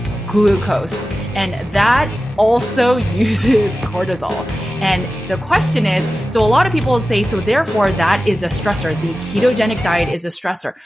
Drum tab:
HH |o-o-o-o-o-o-o-o-|o-o-o-o-o-o-o-o-|o-o-o-o-o-o-o-o-|
SD |----o--o----o---|----o--o----o---|----o-------o---|
BD |o-o--o--oo----o-|o----o-o--o---o-|o-o--o--oo----oo|